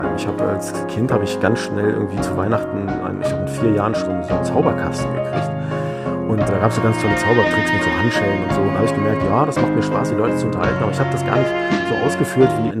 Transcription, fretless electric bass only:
\new Staff \with { instrumentName = "Fretless electric bass" } { \clef bass \time 6/8 \key ges \lydian \tempo 4. = 57 aes,4. aes,8 r4 | ges,4. des,4 ges,8 | f,4. aes,,4 f,8 | bes,,4. f,4 bes,,8 |
aes,,4. aes,,4 f,,8 | ges,,4. ges,4 ees,8 | }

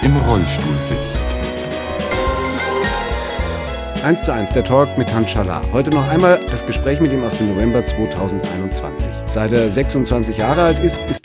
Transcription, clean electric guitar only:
\new Staff \with { instrumentName = "Clean electric guitar" } { \time 4/4 \key e \major \tempo 4 = 107 <cis e a cis' e'>8 <e a cis' e'>8 <cis e a cis' e'>16 <a cis' e'>8. <b, fis b dis' fis'>16 <b dis' fis'>16 <fis b dis' fis'>8 <b, fis b dis' fis'>16 <b dis' fis'>16 <fis b dis' fis'>16 <b dis' fis'>16 | e,8 gis'8 b8 gis8 b8 e8 gis8 gis'8 | fis,8 fis'8 cis'8 ais8 cis'8 fis8 ais8 fis'8 | d8 fis'8 d'8 a8 d'8 d8 a8 fis'8 |
a,8 e'8 cis'8 a8 cis'8 e8 a8 e'8 | }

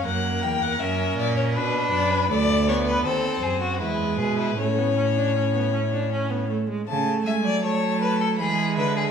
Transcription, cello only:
\new Staff \with { instrumentName = "Cello" } { \clef bass \time 3/4 \key fis \phrygian \tempo 4 = 79 fis,8 e,8 fis,8 ais,8 b,8 fis,8 | \key a \major d,4 dis,8 fis,8 e,8 b,8 | a,2~ a,8 r8 | cis8 gis16 fis4~ fis16 e8 d8 | }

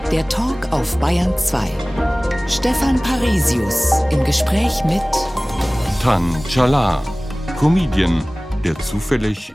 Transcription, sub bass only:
\new Staff \with { instrumentName = "Sub bass" } { \clef bass \time 4/4 \key ees \minor \tempo 4 = 103 ges,,4. des,8 ges,,4.~ ges,,16 ges,,16~ | ges,,4. des,8 r8 des,4. | ees,,4. bes,,8 ees,,4.~ ees,,16 ees,,16~ | ees,,4. bes,,8 r8 aes,,16 r16 ees,,4 | }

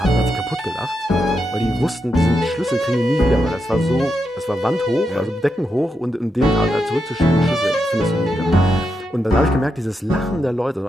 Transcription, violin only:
\new Staff \with { instrumentName = "Violin" } { \time 4/4 \key a \major \tempo 4 = 114 fis''4 a''4 gis''8 fis''4 r8 | a'8 b'8 cis''8 b'4 a'8 b'8 cis''8 | b'2. r4 | fis'8 gis'8 a'4 d''8 cis''8 b'8 a'8 |
fis'4 r2. | }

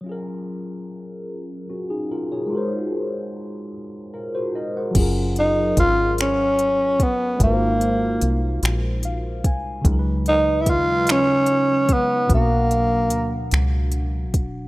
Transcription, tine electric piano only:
\new Staff \with { instrumentName = "Tine electric piano" } { \time 6/8 \key fis \major \tempo 4. = 49 << { r2 <cis' fis'>16 <dis' gis'>16 <eis' ais'>16 <gis' cis''>16~ | <gis' cis''>16 r4. r16 <eis' ais'>16 <fis' bis'>16 <ais' dis''>16 <bis' fis''>16~ | <bis' fis''>16 r2 r8. | r2 eis''8 gis''8 |
r2. | r2. | } \\ { <fis cis' eis' gis' ais'>2. | <gis dis' eis' fis' ais' bis'>2. | <fis cis' eis' gis' ais'>2. | <gis dis' eis' fis' ais' b' bis'>2. |
<cis fis gis dis' ais' b'>2. | <b, fis d' fis' fis''>2. | } >> }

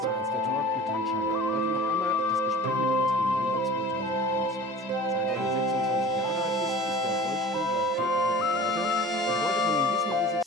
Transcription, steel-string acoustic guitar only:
\new Staff \with { instrumentName = "Steel-string acoustic guitar" } { \time 6/8 \key c \major \tempo 4. = 46 <a, c''>8 c'8 e'8 c''8 e'8 c''8 | <c c''>8 c'8 e'8 c''8 e'8 c''8 | <c c''>8 c'8 e'8 c''8 e'8 c''8 | <f c''>8 d'8 a'8 c''8 a'8 c''8 | }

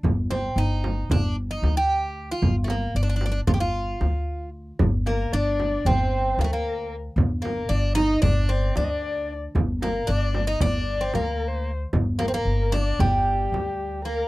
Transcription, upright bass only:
\new Staff \with { instrumentName = "Upright bass" } { \clef bass \time 9/8 \tempo 4. = 76 g,,4 g,,4 g,,4 d,4. | g,,4 g,,4 g,,4 d,4. | g,,4 g,,4 g,,4 d,4. | g,,4 g,,4 g,,4 d,4. |
g,,4 g,,4 g,,4 d,4. | g,,4 g,,4 g,,4 d,4. | }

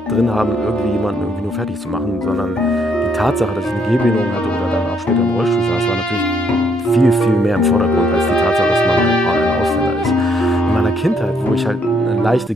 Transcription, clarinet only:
\new Staff \with { instrumentName = "Clarinet" } { \time 7/8 \key bes \major \tempo 4 = 84 r2. bes'8 | ees''4 d''8 c''4 bes'8. r16 | r2. bes'8~ | bes'4 ees''4 d''8 ees''8. r16 |
r2. g8 | }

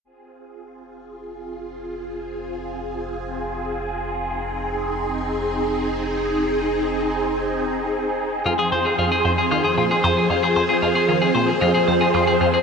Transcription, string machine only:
\new Staff \with { instrumentName = "String machine" } { \time 4/4 \key f \minor \tempo 4 = 114 << { <c' aes'>1~ | <c' aes'>1~ | <c' aes'>1~ | <c' aes'>1 |
<f, f c' c''>1~ | <f, f c' c''>1 | } \\ { f'1~ | f'1 | ees'1~ | ees'1 |
aes'1~ | aes'1 | } >> }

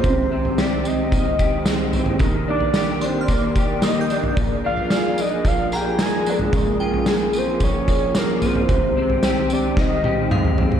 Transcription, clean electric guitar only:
\new Staff \with { instrumentName = "Clean electric guitar" } { \time 4/4 \key aes \lydian \tempo 4 = 111 c8 c'8 g'8 c'8 ees8 g'8 aes8 c'8 | ees8 d'8 g'8 d'8 bes8 g'8 bes8 d'8 | bes,8 d'8 aes'8 d'8 f8 aes'8 aes8 d'8 | des8 f'8 aes'8 f'8 f8 aes'8 bes8 f'8 |
c8 c'8 g'8 c'8 ees8 g'8 aes8 c'8 | }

